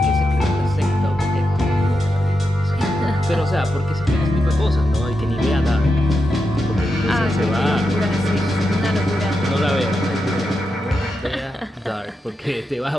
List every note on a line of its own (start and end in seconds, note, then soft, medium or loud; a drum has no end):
0.00 0.38 D2 medium
0.00 1.56 F4 medium
0.00 1.56 G4 medium
0.00 1.56 A4 medium
0.00 1.56 B4 medium
0.00 0.74 G5 medium
0.00 closed hi-hat medium
0.40 1.16 G1 medium
0.40 0.66 B3 soft
0.40 0.66 F4 medium
0.40 0.65 A4 medium
0.40 snare medium
0.40 closed hi-hat medium
0.74 1.57 F5 medium
0.80 1.04 G3 medium
0.80 1.05 B3 medium
0.80 1.05 F4 medium
0.80 1.05 A4 medium
0.80 closed hi-hat medium
1.19 1.56 G1 medium
1.19 1.45 B3 soft
1.19 1.44 F4 medium
1.19 1.43 A4 medium
1.19 closed hi-hat medium
1.59 2.78 G1 medium
1.59 1.83 G3 medium
1.59 1.84 B3 medium
1.59 1.84 F4 medium
1.59 4.06 G4 medium
1.59 1.85 A4 medium
1.59 4.06 A4 medium
1.59 4.05 B4 medium
1.59 4.05 F5 medium
1.59 kick loud
1.59 closed hi-hat medium
2.00 closed hi-hat medium
2.40 closed hi-hat medium
2.80 4.03 G1 medium
2.80 3.07 F4 soft
2.80 3.06 A4 medium
2.80 snare loud
2.80 closed hi-hat medium
2.84 3.08 B3 soft
3.23 closed hi-hat medium
3.65 closed hi-hat soft
4.07 4.90 D2 medium
4.07 4.33 D3 medium
4.07 4.34 F#3 medium
4.07 4.34 C4 medium
4.07 4.34 E4 loud
4.07 4.50 F4 medium
4.07 4.51 G4 medium
4.07 4.50 C#5 medium
4.07 4.51 D#5 medium
4.07 kick loud
4.07 snare soft
4.07 closed hi-hat medium
4.49 6.75 E4 medium
4.49 6.75 F#4 medium
4.49 6.75 C5 medium
4.49 6.75 D5 medium
4.49 closed hi-hat medium
4.93 5.35 A1 medium
4.93 closed hi-hat medium
5.38 6.26 D2 medium
5.38 5.67 F#3 soft
5.38 5.66 C4 medium
5.38 5.66 E4 medium
5.38 snare medium
5.65 snare soft
5.84 6.12 D3 medium
5.84 6.12 F#3 medium
5.84 6.13 C4 medium
5.84 6.13 E4 medium
6.10 snare medium
6.30 6.74 A1 medium
6.30 6.60 F#3 soft
6.30 6.59 C4 soft
6.30 6.59 E4 medium
6.30 snare medium
6.57 snare medium
6.73 11.08 G2 medium
6.73 11.09 G5 medium
6.77 11.07 G1 medium
6.77 11.11 F3 medium
6.77 11.10 A#4 medium
6.77 11.10 D5 medium
6.77 11.10 F#5 medium
6.77 kick loud
6.77 crash medium
6.86 11.14 B3 medium
6.90 11.17 E4 medium
7.26 11.07 A4 medium
7.26 11.07 B4 medium
7.26 11.07 E5 medium
7.26 snare soft
7.41 snare soft
7.53 snare soft
7.65 snare soft
7.76 snare soft
7.88 snare medium
8.00 snare medium
8.12 snare medium
8.24 snare medium
8.35 snare medium
8.47 snare medium
8.60 snare medium
8.71 snare medium
8.83 snare medium
8.94 snare medium
9.07 snare medium
9.19 snare medium
9.31 snare medium
9.43 snare medium
9.55 snare medium
9.67 snare medium
9.79 snare medium
9.92 snare medium
10.03 snare medium
10.14 snare medium
10.26 snare medium
10.38 snare medium
10.50 snare medium
10.91 kick loud
10.91 crash medium